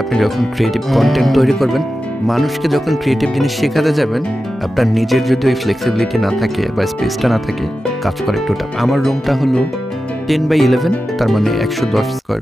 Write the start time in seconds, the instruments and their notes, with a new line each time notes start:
Already playing: nylon-string guitar E3 D4 G4, hollow-body jazz guitar G4
0.11 nylon-string guitar E2 B3 D4 G4, hollow-body jazz guitar A4
0.30 nylon-string guitar B2, hollow-body jazz guitar B4
0.64 nylon-string guitar B3 D4 G4, hollow-body jazz guitar A4
0.82 nylon-string guitar B2, hollow-body jazz guitar G4
1.01 nylon-string guitar C3 G3 A3 E4, hollow-body jazz guitar F#4
1.19 nylon-string guitar G3 A3 E4
1.34 hollow-body jazz guitar A4
1.50 nylon-string guitar G3 A3 E4, hollow-body jazz guitar G4
1.69 nylon-string guitar G2 C3, hollow-body jazz guitar E4
2.02 nylon-string guitar G3 A3 E4
2.38 nylon-string guitar D3 C4 E4 F#4, hollow-body jazz guitar A4
2.72 nylon-string guitar C4 E4 F#4, hollow-body jazz guitar F#4
2.89 nylon-string guitar D3, hollow-body jazz guitar A4
3.08 nylon-string guitar A2
3.25 nylon-string guitar C4 E4 F#4
3.40 hollow-body jazz guitar B4
3.56 nylon-string guitar A2 C4 E4 F#4
3.75 nylon-string guitar D3 C4 E4 F#4, hollow-body jazz guitar A4
4.24 nylon-string guitar A2 C4 E4 F#4
4.44 nylon-string guitar A2 G3
4.62 nylon-string guitar F#2
4.77 nylon-string guitar A2 C4 E4 F#4
4.95 nylon-string guitar B2
5.12 nylon-string guitar C3 G3 B3 E4, hollow-body jazz guitar B4
5.45 nylon-string guitar G3 B3 E4, hollow-body jazz guitar G4
5.62 nylon-string guitar C3, hollow-body jazz guitar A4
5.80 nylon-string guitar G2 G3 B3 E4, hollow-body jazz guitar B4
5.98 nylon-string guitar G3 B3 E4
6.15 hollow-body jazz guitar A4
6.29 nylon-string guitar A2 A3 C4 F#4, hollow-body jazz guitar G4
6.48 nylon-string guitar D3, hollow-body jazz guitar F#4
6.83 hollow-body jazz guitar A4
6.98 nylon-string guitar A2 A3 C4 F#4, hollow-body jazz guitar G4
7.17 nylon-string guitar A2 D3, hollow-body jazz guitar E4
7.50 nylon-string guitar A3 C4 F#4
7.85 nylon-string guitar D3 G3 B3 F#4, hollow-body jazz guitar B4
8.19 nylon-string guitar G3 B3 F#4, hollow-body jazz guitar G4
8.36 nylon-string guitar D3, hollow-body jazz guitar A4
8.54 nylon-string guitar D3
8.72 nylon-string guitar G3 B3 F#4
8.89 hollow-body jazz guitar B4
9.03 nylon-string guitar D3 G3 B3 E4, hollow-body jazz guitar A4
9.22 nylon-string guitar C3
9.55 nylon-string guitar G3 B3 E4, hollow-body jazz guitar G4
9.73 nylon-string guitar G3, hollow-body jazz guitar B4
9.90 nylon-string guitar G2 C3
10.08 nylon-string guitar G3 B3 E4
10.59 nylon-string guitar B2 G3 D4 F4, hollow-body jazz guitar G4
10.77 hollow-body jazz guitar B4
10.92 nylon-string guitar G3 D4 F4
11.09 nylon-string guitar B2, hollow-body jazz guitar A4
11.27 nylon-string guitar B2 D3, hollow-body jazz guitar G4
11.45 nylon-string guitar G3 D4 F4, hollow-body jazz guitar F4
11.77 nylon-string guitar D3 G3 B3 E4, hollow-body jazz guitar E4
11.95 nylon-string guitar C3, hollow-body jazz guitar G4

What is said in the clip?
আপনি যখন ক্রিয়েটিভ কন্টেন্ট তৈরি করবেন মানুষকে যখন ক্রিয়েটিভ জিনিস শেখাতে যাবেন আপনার নিজের যদি ওই ফ্লেক্সিবিলিটি না থাকে বা স্পেসটা না থাকে কাজ করে একটু টাপ আমার রুমটা হলো টেন বাই ইলেভেন তার মানে একশো দশ স্কোয়ার